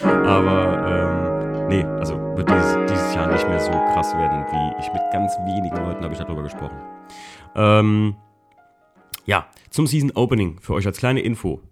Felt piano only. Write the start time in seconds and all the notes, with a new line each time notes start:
0.04 F#3 C#4 D#4 G#4
0.09 A#4
2.47 F#3 C#4 D#4 G#4
2.52 A#4
3.28 G#3 D#4 F#4 A#4
3.33 B4
5.71 G3 D4 E4 A4
5.76 B4
6.53 F#3 C#4 D#4 G#4
6.57 A#4
8.58 F5
8.81 D#5
8.95 F#3 C#4 D#4 G#4 F#5
9.00 A#4
9.22 G#5
9.39 F#5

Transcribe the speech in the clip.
Aber ähm, nee, also wird dieses, dieses Jahr nicht mehr so krass werden, wie ich mit ganz wenigen Leuten habe ich darüber gesprochen. Ähm, ja, zum Season Opening für euch als kleine Info.